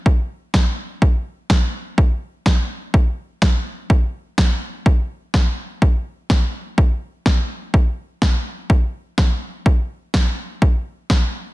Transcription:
\new DrumStaff \with { instrumentName = "Drums" } \drummode { \time 4/4 \tempo 4 = 125 bd4 <bd sn>4 bd4 <bd sn>4 | bd4 <bd sn>4 bd4 <bd sn>4 | bd4 <bd sn>4 bd4 <bd sn>4 | bd4 <bd sn>4 bd4 <bd sn>4 |
bd4 <bd sn>4 bd4 <bd sn>4 | bd4 <bd sn>4 bd4 <bd sn>4 | }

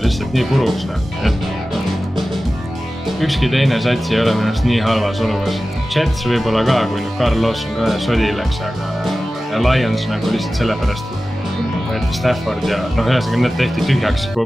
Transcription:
<<
  \new Staff \with { instrumentName = "Overdriven electric guitar" } { \time 4/4 \key e \dorian \tempo 4 = 100 r8 <e g b e'>16 r4 <e g b e'>16 r16 <e g b e'>16 r16 <e g b e'>16 r4 | e,8 b8 fis'8 a,8 b8 cis'8 e'8 g8 | g8 d'8 b8 b'8 b8 d'8 b'8 b8 | d8 d'8 fis'8 a'8 fis'8 d'8 a'8 fis'8 |
a,8 cis'8 b8 e'8 b8 cis'8 e'8 b8 | e,8 b8 fis'8 a,8 b8 cis'8 e'8 g8 | }
  \new Staff \with { instrumentName = "Picked electric bass" } { \clef bass \time 4/4 \key e \dorian e,,4 e,,2 fis,,8 e,,8 | e,,4. a,,4 e,8 a,8 g,,8~ | g,,4. r4 d,8 g,4 | d,2 r8 a,,8 d4 |
a,,2 r8 g,,8 fis,,8 e,,8 | e,,4. a,,4 e,8 fis,,8 g,,8 | }
  \new DrumStaff \with { instrumentName = "Drums" } \drummode { \time 4/4 <hho bd>8 hho16 sn16 <hho sn>8 <hho bd>8 <bd sn>16 sn8 sn16 sn8 sn16 sn16 | <hho bd>8 hho8 <hho sn>8 <hho bd>8 hho8 hho8 <hho sn>8 <hho bd>8 | hho8 hho8 <hho sn>8 <hho bd>8 <hho bd>8 hho8 <hho sn>8 hho8 | <hho bd>8 hho8 <hho sn>8 <hho bd>8 <hho bd>8 hho8 <hho sn>8 hho8 |
<hho bd>8 hho8 <hho sn>8 <hho bd>8 <hho bd>8 hho8 sn16 tommh16 toml16 tomfh16 | <hho bd>8 hho8 <hho sn>8 <hho bd>8 hho8 hho8 <hho sn>8 <hho bd>8 | }
>>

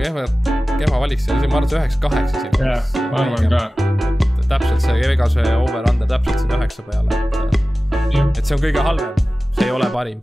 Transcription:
<<
  \new Staff \with { instrumentName = "Clean electric guitar" } { \time 4/4 \key e \dorian \tempo 4 = 72 r8 <cis' e' a'>16 <cis' e' a'>16 r8 <cis' e' a'>16 <cis' e' a'>16 r8 <cis' fis' a'>16 <cis' fis' a'>16 r8 <cis' fis' a'>16 <cis' fis' a'>16 | r8 <e' g' b'>16 <e' g' b'>16 r8 <e' g' b'>16 <e' g' b'>16 r8 <e' g' b'>16 <e' g' b'>16 r8 <e' g' b'>16 <e' g' b'>16 | r8 <e' a' cis''>16 <e' a' cis''>16 r8 <e' a' cis''>16 <e' a' cis''>16 r8 <fis' a' cis''>16 <fis' a' cis''>16 r8 <fis' a' cis''>16 <fis' a' cis''>16 | }
  \new Staff \with { instrumentName = "Sub bass" } { \clef bass \time 4/4 \key e \dorian r16 a,,16 e,,8 g,,8 a,,8 fis,,8 fis,,16 r16 e,,8 r8 | e,16 r16 g,16 g,,16 b,,8 cis,8 d,8 cis,16 r16 b,,8 g,,8 | r16 a,,16 e,,8 g,,8 a,,8 fis,,8 fis,,16 r16 e,,8 r8 | }
  \new DrumStaff \with { instrumentName = "Drums" } \drummode { \time 4/4 hh16 hh16 hh16 hh16 <hh bd ss>16 hh16 hh16 hh16 hh16 hh16 hh16 hh16 <hh bd ss>16 hh16 <hh ss>16 hh16 | hh16 hh16 hh16 hh16 <hh bd ss>16 hh16 hh16 hh16 hh16 hh16 hh16 hh16 <hh bd ss>16 hh16 <hh ss>16 hh16 | hh16 hh16 hh16 hh16 <hh bd ss>16 hh16 hho16 hh16 hh16 hh16 hh16 hh16 <hh bd>16 hh16 <hho sn>16 <hh sn>16 | }
>>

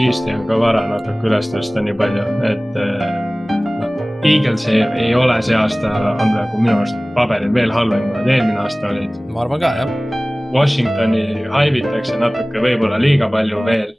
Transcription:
<<
  \new Staff \with { instrumentName = "Grand piano" } { \time 4/4 \key bes \mixolydian \tempo 4 = 122 a''4. f''2 r8 | d''8 d''4. f''4 \tuplet 3/2 { g''8 f''8 d''8~ } | d''8 c''8~ \tuplet 3/2 { c''8 d''8 f''8~ } f''8 c''4 ees''8 | f''8 g''4 f''4 ees''4 r8 |
d''8 ees''8 f''8 ees''4 r4 fes''8~ | fes''8 g''4. e''8 d''4 r8 | c''8 d''8 e''8 d''4 r4 ees''8 | }
  \new Staff \with { instrumentName = "Grand piano" } { \time 4/4 \key bes \mixolydian <c' f' a' d''>2. <c' f' a' d''>4 | <c' aes' bes' d''>1 | <c' aes' bes' d''>2 <c' f' a' ees''>2 | <c' aes' bes' ees''>1 |
<c' aes' bes' ees''>1 | <d' a' c'' e''>1 | <d' a' c'' e''>1 | }
  \new Staff \with { instrumentName = "Alto flute" } { \time 4/4 \key bes \mixolydian r1 | r1 | r1 | r1 |
r1 | r1 | r2. r8 bes8 | }
  \new Staff \with { instrumentName = "Nylon-string guitar" } { \time 4/4 \key bes \mixolydian << { <c' f' a'>4 <c' f' a'>4. <c' f' a'>4. | <aes c' d'>8 <aes c' d'>4 <aes c' d'>4. <aes c' d'>4 | r8 <aes c' d'>4 <ees a c'>4. <ees a c'>4 | <ees aes c'>4 r8 <ees aes c'>4. <ees aes c'>8 r8 |
<ees aes c'>8 <ees aes c'>4. <ees aes c'>4. r8 | <bes e' a'>4. <bes e' a'>4. <bes e' a'>8 r8 | <bes e' a'>8 <bes e' a'>4. <bes e' a'>4. r8 | } \\ { d2 a,2 | bes,2 f2 | bes,2 f,2 | bes,2 f,2 |
bes,2 f,2 | c2 g,2 | c2 g,2 | } >> }
>>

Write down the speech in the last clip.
Eest'i on ka vara natuke üles tõsta nii palju, et eh, noh. Eagles ei, ei ole see aasta, on nagu minu arust paberil veel halvem, kui nad eelmine aasta olid. ma arvan ka, jah. Washingtoni haibitakse natuke võib-olla liiga palju veel,